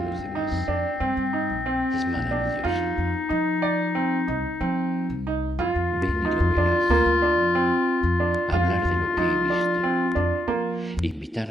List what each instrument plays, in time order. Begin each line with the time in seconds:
Already playing: upright bass F2, clarinet C4, grand piano F4
0.19 upright bass G2
0.35 grand piano D#4
0.52 upright bass F2
0.68 upright bass F2, grand piano D4
1.00 upright bass G2, grand piano C4
1.17 upright bass G2
1.33 grand piano D#4
1.50 upright bass A#1
1.66 grand piano C4
2.15 upright bass A#1
2.31 grand piano D4
2.64 upright bass F2, clarinet D#4, grand piano F4
2.98 upright bass F2
3.29 upright bass F3, grand piano D#4
3.62 grand piano D5
3.95 grand piano C4
4.28 upright bass C2, grand piano D#4
4.61 upright bass F3, grand piano C4
5.10 upright bass C2
5.27 grand piano D#4
5.59 upright bass F2, grand piano F4, clarinet F4
5.75 upright bass F2
6.08 upright bass D2
6.25 grand piano D#4
6.40 upright bass F2
6.56 upright bass F2, grand piano D4
6.89 upright bass D2, grand piano A#3
7.06 upright bass D2
7.22 grand piano D4
7.39 upright bass F2
7.55 grand piano C4
8.03 upright bass F2
8.20 grand piano D4
8.52 upright bass F2, grand piano F4, clarinet F4
8.85 upright bass F2
9.17 upright bass F3, grand piano D#4
9.50 grand piano D4
9.83 grand piano C4
10.15 upright bass F2, grand piano D4
10.48 upright bass F3, grand piano A#3
10.97 upright bass F2